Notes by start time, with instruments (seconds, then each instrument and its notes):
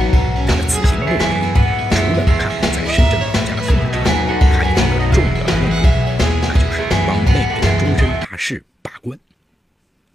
Already playing: upright bass A1, steel-string acoustic guitar B2 F#3 B3 D#4 F#4, clean electric guitar B4 F#5
0.00 ride
0.13 upright bass B1, steel-string acoustic guitar G#2, kick, ride
0.36 fiddle C#4, ride
0.49 upright bass D#2, steel-string acoustic guitar F#2, fiddle F#4, snare, ride
0.71 fiddle G#4, ride
0.84 steel-string acoustic guitar E2, upright bass E2, pedal steel guitar G#4 B4 E5, kick, ride
1.02 clean electric guitar C#5
1.07 clean electric guitar G#4 E5, ride
1.19 upright bass F#2, steel-string acoustic guitar E3 G#3 B3 E4, clean electric guitar B4 G#5, snare, ride
1.42 steel-string acoustic guitar B3 E4, ride
1.55 upright bass G#2, steel-string acoustic guitar B2, clean electric guitar B4 F#5, kick, ride
1.78 ride
1.90 upright bass F#2, steel-string acoustic guitar E3 G#3 B3 E4, clean electric guitar G#4 E5, snare, ride
2.14 steel-string acoustic guitar B3 E4, ride
2.27 upright bass E2, steel-string acoustic guitar E2, clean electric guitar G#4 E5, kick, ride
2.50 ride
2.62 upright bass C#2, steel-string acoustic guitar E3 G#3 B3 E4, snare, ride
2.85 steel-string acoustic guitar B3 E4, fiddle E5, ride
2.98 upright bass D#2, steel-string acoustic guitar G#2, kick, ride
3.21 fiddle C#5, muted upright bass stroke, ride
3.34 upright bass E2, steel-string acoustic guitar A2, fiddle B4, snare, ride
3.57 fiddle B4, ride
3.68 upright bass B1, steel-string acoustic guitar B2, pedal steel guitar G#4 B4 E5, kick, ride
3.91 pedal steel guitar F#4 D#5, clean electric guitar F#4 D#5, ride
4.05 upright bass D#2, steel-string acoustic guitar F#3 B3 D#4 F#4, clean electric guitar B4 G#5, snare, ride
4.27 steel-string acoustic guitar D#4 F#4, clean electric guitar A4 F#5, ride
4.41 upright bass C#2, steel-string acoustic guitar F#2, kick, ride
4.64 clean electric guitar B4 G#5, ride
4.75 upright bass B1, steel-string acoustic guitar F#3 B3 D#4 F#4, clean electric guitar B4 F#5, snare, ride
4.99 clean electric guitar F#4 D#5, ride
5.11 upright bass E1, steel-string acoustic guitar E2, clean electric guitar G#4 E5, kick, ride
5.35 ride
5.47 upright bass G#1, steel-string acoustic guitar E3 G#3 B3 E4, pedal steel guitar F#4 B4 D#5, snare, ride
5.70 pedal steel guitar G#4 E5, fiddle F#5, ride
5.84 upright bass B1, steel-string acoustic guitar B2, fiddle E5, kick, ride
6.07 fiddle C#5, ride
6.19 upright bass D#2, steel-string acoustic guitar E3 G#3 B3 E4, fiddle G#4, snare, ride
6.42 steel-string acoustic guitar B3 E4, snare
6.55 steel-string acoustic guitar E2, upright bass E2, pedal steel guitar G#4 B4 E5, kick, ride
6.78 clean electric guitar G#4 E5, ride
6.90 upright bass F#2, steel-string acoustic guitar E3 G#3 B3 E4, clean electric guitar B4 G#5, snare, ride
7.14 ride
7.26 upright bass G#2, steel-string acoustic guitar B2, clean electric guitar B4 F#5, kick, ride
7.49 clean electric guitar A4 F#5, ride
7.62 upright bass F#2, steel-string acoustic guitar E3 G#3 B3 E4, clean electric guitar G#4 E5, snare, ride
7.85 steel-string acoustic guitar B3 E4, ride
7.98 steel-string acoustic guitar E2, upright bass E2, clean electric guitar G#4 E5, kick, ride
8.21 ride